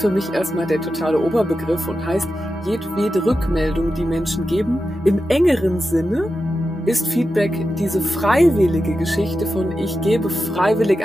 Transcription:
Already playing: E2 E3 G3 D#4 E6
3.31 E2 E3, impact

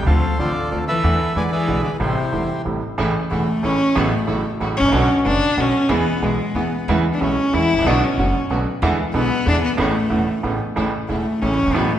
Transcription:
0.02 C#2
0.06 D2 D3 F3 A3 C4 F4 A4 C5 F5
0.39 A1 A2 D3 A3 C4 F4 A4 D5
0.71 D2 D3 A3 C4 F4 D5
0.88 E3 A4 B4 E5
1.03 E2 D3 E3 A3 B3 E4
1.35 E2 D3 E3 G#3 B3 E4 B4 D5 G#5
1.52 E3 G#4 B4 E5
1.68 B1 B2 D3 G#3 B3 E4
1.83 D3 D5
1.99 A1 A2 C3 G3 A3 E4 G4 C5
2.32 E1 E2 C3 G3 A3 E4
2.65 A1 A2 C3 G3 A3 E4
2.98 A1 A2 C#3 E3 A3 C#4 E4
3.30 E1 E2 C#3 E3 A3 C#4 E4
3.63 A1 A2 C#3 E3 A3 C#4 E4
3.95 A1 A2 C#3 F#3 A3 B3 E4 F#4
4.13 A3
4.27 A1 A2 C#3 F#3 A3 E4 F#4
4.60 A1 A2 C#3 F#3 A3 E4 F#4
4.77 G#1 C#4
4.84 A1 A#1
4.88 A#1 B1 B2 D3 B3 C#4 F#4
4.93 B3 C#4 D4
5.25 F#1 F#2 D3 B3 C#4 D4 F#4
5.57 B1 B2 D3 B3 C#4 D4 F#4
5.89 E2 E3 G#3 B3 E4 G#4
6.22 B1 B2 E3 G#3 B3 E4 G#4
6.55 E2 E3 G#3 B3 E4 G#4
6.88 E2 C#3 E3 G#3 B3 C#4 E4
7.14 D4
7.20 B1 B2 C#3 G#3 B3 C#4 E4
7.53 E2 C#3 E3 G#3 B3 C#4 E4
7.73 G#1
7.77 A1
7.81 A#1 B1
7.86 B1 B2 D3 F#3 B3 D4 F#4
8.04 C#4
8.18 F#1 F#2 D3 F#3 B3 D4 F#4
8.50 B1 B2 D3 F#3 B3 D4 F#4
8.82 E2 D3 E3 G#3 B3 D4 E4
9.14 B1 B2 D3 G#3 B3 D4 E4
9.46 E2 D3 E3 G#3 B3 D4 E4
9.62 B3
9.77 A1 A2 C#3 A3 B3 C#4 E4
10.10 E1 E2 C#3 A3 B3 C#4 E4
10.43 A1 A2 C#3 A3 B3 C#4 E4
10.76 A1 A2 C#3 E3 A3 C#4 E4
11.09 E1 E2 C#3 E3 A3 C#4 E4
11.42 A1 A2 C#3 E3 A3 C#4 E4
11.57 C#4
11.62 F#1
11.67 G1 G#1
11.71 G#1 A1 A2 C#3 F#3 A3 B3 E4 F#4
11.76 A1
11.91 A3

